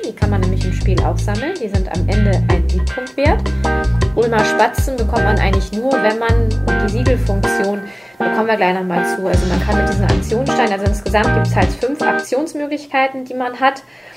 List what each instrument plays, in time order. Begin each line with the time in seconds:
0.04 closed hi-hat
0.22 upright bass G1, kick, closed hi-hat
0.43 cross-stick, closed hi-hat
0.60 clean electric guitar A#3 F4 G4, closed hi-hat
0.81 upright bass A#1, closed hi-hat
0.97 upright bass A1, kick, cross-stick, closed hi-hat
1.19 closed hi-hat
1.35 clean electric guitar A#3 F4 G4, closed hi-hat
1.56 closed hi-hat
1.75 kick, closed hi-hat
1.95 upright bass G1, closed hi-hat
2.12 upright bass A#1, clean electric guitar A#3 F4 G4, closed hi-hat
2.33 closed hi-hat
2.50 upright bass C2, kick, cross-stick, closed hi-hat
2.69 closed hi-hat
2.87 clean electric guitar A#3 F4 G4, closed hi-hat
3.07 closed hi-hat
3.25 upright bass C2, kick, closed hi-hat
3.46 cross-stick, closed hi-hat
3.64 clean electric guitar A#3 D#4 G4, closed hi-hat
3.84 upright bass A#1, closed hi-hat
4.01 upright bass D2, kick, cross-stick, closed hi-hat
4.22 closed hi-hat
4.38 clean electric guitar A#3 D#4 G4, closed hi-hat
4.59 closed hi-hat
4.78 kick, closed hi-hat
4.98 upright bass C2, closed hi-hat
5.16 upright bass A#1, clean electric guitar A#3 D#4 G4, closed hi-hat
5.37 closed hi-hat
5.53 kick, cross-stick, closed hi-hat
5.73 closed hi-hat
5.91 clean electric guitar A#3 D#4 G4, closed hi-hat
6.10 closed hi-hat
6.29 upright bass G1, kick, closed hi-hat
6.51 closed hi-hat
6.67 clean electric guitar A#3 F4 G4, closed hi-hat
6.88 upright bass A#1, closed hi-hat
7.06 upright bass A1, kick, cross-stick, closed hi-hat
7.26 closed hi-hat
7.43 clean electric guitar A#3 F4 G4, cross-stick, closed hi-hat
7.64 closed hi-hat
8.20 clean electric guitar A#3 F4 G4
8.95 clean electric guitar A#3 F4 G4
9.33 upright bass C2, kick, closed hi-hat, crash
9.54 snare, closed hi-hat
9.72 clean electric guitar A#3 D#4 G4, closed hi-hat
9.92 upright bass A#1, closed hi-hat
10.09 upright bass D2, kick, snare, closed hi-hat
10.30 closed hi-hat
10.46 clean electric guitar A#3 D#4 G4, closed hi-hat
10.67 closed hi-hat
10.86 kick, closed hi-hat
11.06 upright bass C2, closed hi-hat
11.24 upright bass A#1, clean electric guitar A#3 D#4 G4, closed hi-hat
11.45 closed hi-hat
11.62 kick, snare, closed hi-hat
11.81 closed hi-hat
12.00 clean electric guitar A#3 D#4 G4, closed hi-hat
12.19 closed hi-hat